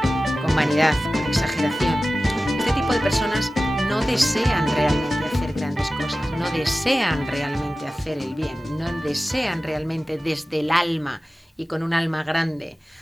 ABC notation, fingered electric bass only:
X:1
M:4/4
L:1/16
Q:"Swing 16ths" 1/4=136
K:G
V:1 name="Fingered electric bass" clef=bass
C,,3 C,3 G,, z A,,,3 C,,2 z G,, z | G,,,3 G,,3 D,, z E,,,3 G,,,2 z B,,, z | C,,3 C,3 A,,, z D,,3 D,,2 z A,,, z | G,,,2 G,,2 z D,,3 B,,,4 G,,,2 z2 |
C,,2 A,,, z C,,2 z4 G,, z C, _A,,,3 | G,,,2 G,,2 z D,,3 B,,,4 G,,2 z2 | C,,2 A,,, z C,,2 z4 G,, z C, C,,2 z |]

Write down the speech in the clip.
con vanidad, con exageración. Este tipo de personas no desean realmente hacer grandes cosas, no desean realmente hacer el bien, no desean realmente desde el alma y con un alma grande